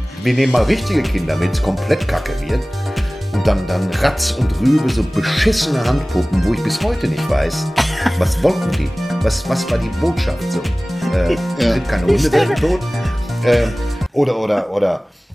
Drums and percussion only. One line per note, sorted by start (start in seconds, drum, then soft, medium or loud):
0.57 kick loud
0.57 closed hi-hat medium
0.57 crash loud
0.57 shaker medium
0.70 closed hi-hat medium
0.70 shaker medium
0.81 open hi-hat medium
0.81 shaker medium
0.94 closed hi-hat medium
0.94 shaker medium
1.05 kick loud
1.05 snare medium
1.05 clap loud
1.05 closed hi-hat medium
1.05 shaker medium
1.18 closed hi-hat medium
1.18 shaker medium
1.29 open hi-hat medium
1.29 shaker medium
1.42 closed hi-hat soft
1.42 shaker medium
1.53 kick loud
1.53 closed hi-hat medium
1.53 shaker medium
1.66 closed hi-hat soft
1.66 shaker medium
1.77 open hi-hat medium
1.77 shaker medium
1.90 closed hi-hat soft
1.90 shaker medium
2.01 kick loud
2.01 snare medium
2.01 clap loud
2.01 closed hi-hat medium
2.01 shaker medium
2.14 closed hi-hat medium
2.14 shaker medium
2.25 open hi-hat medium
2.25 shaker medium
2.38 closed hi-hat medium
2.38 shaker medium
2.49 kick loud
2.49 closed hi-hat medium
2.49 shaker medium
2.62 closed hi-hat medium
2.62 shaker medium
2.73 open hi-hat medium
2.73 shaker medium
2.86 closed hi-hat medium
2.86 shaker medium
2.97 kick loud
2.97 snare medium
2.97 clap loud
2.97 closed hi-hat medium
2.97 shaker medium
3.10 closed hi-hat medium
3.10 shaker medium
3.21 open hi-hat medium
3.21 shaker medium
3.34 closed hi-hat soft
3.34 shaker medium
3.45 kick loud
3.45 closed hi-hat medium
3.45 shaker medium
3.58 closed hi-hat medium
3.58 shaker soft
3.69 open hi-hat medium
3.69 shaker medium
3.82 closed hi-hat soft
3.82 shaker medium
3.93 kick loud
3.93 snare medium
3.93 clap loud
3.93 closed hi-hat medium
3.93 shaker medium
4.06 closed hi-hat medium
4.06 shaker medium
4.17 open hi-hat medium
4.17 shaker medium
4.30 closed hi-hat medium
4.30 shaker medium
4.41 kick loud
4.41 closed hi-hat medium
4.41 shaker medium
4.54 closed hi-hat medium
4.54 shaker medium
4.66 open hi-hat medium
4.66 shaker medium
4.78 closed hi-hat medium
4.78 shaker medium
4.89 kick loud
4.89 snare medium
4.89 clap loud
4.89 closed hi-hat medium
4.89 shaker medium
5.02 closed hi-hat medium
5.02 shaker medium
5.13 open hi-hat medium
5.13 shaker medium
5.26 closed hi-hat soft
5.26 shaker medium
5.37 kick loud
5.37 closed hi-hat medium
5.37 shaker medium
5.50 closed hi-hat medium
5.50 shaker soft
5.61 open hi-hat medium
5.61 shaker medium
5.74 closed hi-hat soft
5.74 shaker medium
5.85 kick loud
5.85 snare medium
5.85 clap loud
5.85 closed hi-hat medium
5.85 shaker medium
5.98 closed hi-hat medium
5.98 shaker medium
6.09 open hi-hat medium
6.09 shaker medium
6.22 closed hi-hat medium
6.22 shaker medium
6.33 kick loud
6.33 closed hi-hat medium
6.33 shaker medium
6.46 closed hi-hat medium
6.46 shaker medium
6.57 open hi-hat medium
6.57 shaker medium
6.70 closed hi-hat soft
6.70 shaker medium
6.81 kick loud
6.81 snare medium
6.81 clap loud
6.81 closed hi-hat medium
6.81 shaker medium
6.94 closed hi-hat medium
6.94 shaker medium
7.05 open hi-hat medium
7.05 shaker medium
7.18 clap medium
7.18 closed hi-hat medium
7.18 shaker medium
7.29 kick loud
7.29 closed hi-hat medium
7.29 shaker medium
7.42 closed hi-hat medium
7.42 shaker medium
7.53 open hi-hat medium
7.53 shaker medium
7.66 closed hi-hat soft
7.66 shaker medium
7.77 kick loud
7.77 snare medium
7.77 clap loud
7.77 closed hi-hat medium
7.77 shaker medium
7.90 closed hi-hat medium
7.90 shaker medium
8.01 open hi-hat medium
8.01 shaker medium
8.14 closed hi-hat medium
8.14 shaker medium
8.25 kick loud
8.25 closed hi-hat medium
8.25 shaker medium
8.38 closed hi-hat medium
8.38 shaker medium
8.49 open hi-hat medium
8.49 shaker medium
8.62 closed hi-hat medium
8.62 shaker medium
8.73 kick loud
8.73 snare medium
8.73 clap loud
8.73 closed hi-hat medium
8.73 shaker medium
8.86 closed hi-hat medium
8.86 shaker medium
8.97 open hi-hat medium
8.97 shaker medium
9.10 closed hi-hat soft
9.10 shaker medium
9.21 kick loud
9.21 closed hi-hat medium
9.21 shaker medium
9.34 closed hi-hat soft
9.34 shaker soft
9.45 open hi-hat medium
9.45 shaker medium
9.58 closed hi-hat soft
9.58 shaker medium
9.69 kick loud
9.69 snare loud
9.69 clap loud
9.69 closed hi-hat medium
9.69 shaker medium
9.82 closed hi-hat medium
9.82 shaker medium
9.93 open hi-hat medium
9.93 shaker medium
10.06 closed hi-hat medium
10.06 shaker medium
10.17 kick loud
10.17 closed hi-hat medium
10.17 shaker medium
10.30 closed hi-hat medium
10.30 shaker medium
10.41 open hi-hat medium
10.41 shaker medium
10.54 closed hi-hat soft
10.54 shaker medium
10.65 kick loud
10.65 snare medium
10.65 clap loud
10.65 closed hi-hat medium
10.65 shaker medium
10.78 closed hi-hat medium
10.78 shaker medium
10.89 open hi-hat medium
10.89 shaker medium
11.02 closed hi-hat medium
11.02 shaker medium
11.13 kick loud
11.13 closed hi-hat medium
11.13 shaker medium
11.26 closed hi-hat medium
11.26 shaker soft
11.37 open hi-hat medium
11.37 shaker medium
11.50 closed hi-hat soft
11.50 shaker medium
11.61 kick loud
11.61 snare medium
11.61 clap loud
11.61 closed hi-hat medium
11.61 shaker medium
11.74 closed hi-hat medium
11.74 shaker medium
11.85 open hi-hat medium
11.85 shaker medium
11.98 closed hi-hat medium
11.98 shaker medium
12.09 kick loud
12.09 closed hi-hat medium
12.09 shaker medium
12.22 closed hi-hat medium
12.22 shaker medium
12.33 open hi-hat medium
12.33 shaker medium
12.46 closed hi-hat medium
12.46 shaker medium
12.57 kick loud
12.57 snare medium
12.57 clap loud
12.57 closed hi-hat medium
12.57 shaker medium
12.70 closed hi-hat medium
12.70 shaker medium
12.81 open hi-hat medium
12.81 shaker medium
12.94 closed hi-hat soft
12.94 shaker medium
13.05 kick loud
13.05 closed hi-hat medium
13.05 shaker medium
13.18 closed hi-hat soft
13.18 shaker soft
13.29 open hi-hat medium
13.29 shaker medium
13.42 closed hi-hat soft
13.42 shaker medium
13.53 kick loud
13.53 snare medium
13.53 clap loud
13.53 closed hi-hat medium
13.53 shaker medium
13.66 closed hi-hat medium
13.66 shaker medium
13.77 open hi-hat medium
13.77 shaker medium
13.90 closed hi-hat medium
13.90 shaker medium
14.01 kick loud
14.01 closed hi-hat medium
14.01 shaker medium